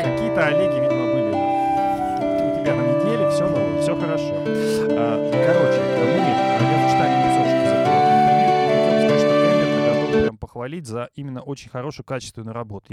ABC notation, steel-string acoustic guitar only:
X:1
M:6/8
L:1/16
Q:3/8=47
K:Clyd
V:1 name="Steel-string acoustic guitar"
[C,E]2 D2 E2 D2 G,2 D2 | [D,E]2 D2 E2 D2 A,2 D2 | [C,E] G, C E C G, [C,E] G, C E C G, | [D,F] A, D F D A, [D,F] A, D F D A, |]